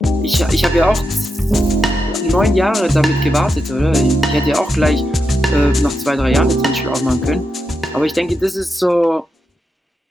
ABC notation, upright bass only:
X:1
M:4/4
L:1/16
Q:1/4=100
K:Fm
V:1 name="Upright bass" clef=bass
z3 F,,,3 z A,,, z F,,,4 z2 B,,, | z3 D,,3 z F,, z D,,4 z2 C,, | z3 C,,3 z =E,, z C,,4 z2 E,, | z3 E,,3 z G,, z E,,4 z2 G,, |]